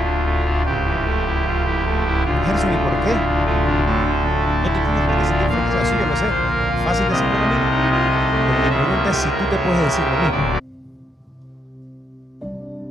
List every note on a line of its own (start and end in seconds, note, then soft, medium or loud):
0.00 0.62 D1 medium
0.00 0.62 D2 medium
0.00 0.62 F4 medium
0.05 0.23 D4 medium
0.25 0.44 A3 medium
0.46 0.63 D4 medium
0.66 2.23 C#1 medium
0.66 2.23 C#2 medium
0.66 2.23 G4 medium
0.86 1.04 E3 medium
1.06 1.24 A3 medium
1.26 1.44 E4 medium
1.46 1.63 F4 soft
1.66 1.84 E4 medium
1.86 2.04 A3 medium
2.06 2.23 E4 medium
2.25 5.46 D1 medium
2.25 5.46 D2 medium
2.25 3.43 F4 loud
2.46 2.64 D3 medium
2.66 2.84 A3 medium
2.86 3.05 D4 medium
3.07 3.24 E4 soft
3.26 3.44 D4 medium
3.46 3.64 A3 medium
3.46 3.80 F4 medium
3.66 3.84 D4 medium
3.86 4.04 A2 medium
3.86 5.04 A4 loud
4.05 4.24 D3 medium
4.25 4.44 A3 medium
4.45 4.64 D4 medium
4.66 4.84 E4 medium
4.86 5.06 D4 medium
5.07 5.26 A3 medium
5.07 5.43 F4 medium
5.28 5.46 D4 medium
5.50 7.06 A#1 medium
5.50 7.07 A#2 medium
5.50 7.07 F5 loud
5.71 5.88 A#3 medium
5.91 6.08 F4 medium
6.10 6.28 A#4 medium
6.30 6.47 C5 soft
6.51 6.68 A#4 medium
6.71 6.88 F4 medium
6.90 7.08 A#4 medium
7.11 8.67 C2 medium
7.11 8.67 C3 medium
7.11 7.89 D#5 loud
7.31 7.49 A3 medium
7.50 7.69 A4 medium
7.70 7.89 D#4 medium
7.91 8.08 F4 medium
7.91 8.69 D#5 loud
8.11 8.29 A4 medium
8.31 8.49 A3 medium
8.51 8.68 A4 medium
8.70 10.27 C#2 medium
8.70 10.27 C#3 medium
8.70 10.27 E5 loud
8.91 9.09 A#3 medium
9.11 9.29 G4 medium
9.31 9.49 A#4 medium
9.52 9.68 C#5 medium
9.71 9.89 A#4 medium
9.92 10.10 G4 medium
10.13 10.29 A#4 medium
10.31 10.60 D1 medium
10.31 10.60 D2 medium
10.31 10.60 D5 loud
10.52 10.60 F#3 medium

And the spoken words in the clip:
Gerson, ¿y por qué? No te tienes por qué sentir fracasado. Sí, yo lo sé. Fácil decírmelo a mí. Pero mi pregunta es si tú te puedes decir lo mismo.